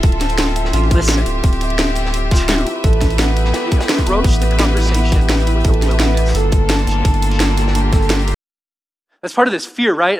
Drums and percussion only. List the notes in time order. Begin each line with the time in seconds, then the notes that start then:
0.03 kick, closed hi-hat
0.12 closed hi-hat
0.21 snare, closed hi-hat, cabasa
0.29 closed hi-hat
0.38 snare, closed hi-hat, cabasa
0.56 closed hi-hat, cabasa
0.65 snare
0.73 closed hi-hat
0.91 kick, closed hi-hat, cabasa
1.08 snare, closed hi-hat
1.17 closed hi-hat
1.26 closed hi-hat, cabasa
1.44 kick, closed hi-hat
1.53 closed hi-hat
1.61 closed hi-hat, cabasa
1.70 closed hi-hat
1.78 snare, closed hi-hat, cabasa
1.95 snare, closed hi-hat, cabasa
2.06 snare
2.14 closed hi-hat
2.31 kick, snare, closed hi-hat, cabasa
2.49 snare, closed hi-hat, open hi-hat
2.58 closed hi-hat
2.67 closed hi-hat, cabasa
2.84 kick, closed hi-hat
2.93 closed hi-hat
3.01 kick, snare, closed hi-hat, cabasa
3.10 closed hi-hat
3.19 snare, closed hi-hat, cabasa
3.37 closed hi-hat, cabasa
3.45 snare
3.54 snare, closed hi-hat
3.71 kick, snare, closed hi-hat, cabasa
3.81 snare, closed hi-hat
3.89 snare, closed hi-hat
3.98 kick, snare, closed hi-hat
4.06 closed hi-hat, cabasa
4.24 kick, closed hi-hat
4.33 closed hi-hat
4.41 closed hi-hat, cabasa
4.51 closed hi-hat
4.59 snare, closed hi-hat
4.77 snare, closed hi-hat, cabasa
4.86 snare
4.94 closed hi-hat
5.12 kick, snare, closed hi-hat, cabasa
5.21 closed hi-hat
5.29 snare, closed hi-hat, open hi-hat
5.39 closed hi-hat
5.47 closed hi-hat, cabasa
5.64 kick, closed hi-hat
5.74 closed hi-hat
5.82 snare, closed hi-hat, cabasa
5.91 closed hi-hat
6.00 snare, closed hi-hat, cabasa
6.17 closed hi-hat, cabasa
6.27 snare
6.35 closed hi-hat
6.52 kick, closed hi-hat, cabasa
6.70 snare, closed hi-hat
6.79 closed hi-hat
6.87 closed hi-hat, cabasa
7.05 kick, closed hi-hat
7.14 closed hi-hat
7.22 closed hi-hat, cabasa
7.31 closed hi-hat
7.40 snare, closed hi-hat, cabasa
7.58 snare, closed hi-hat, cabasa
7.67 snare
7.75 closed hi-hat
7.93 kick, snare, closed hi-hat, cabasa
8.02 closed hi-hat
8.10 snare, closed hi-hat, open hi-hat
8.20 closed hi-hat
8.28 closed hi-hat, cabasa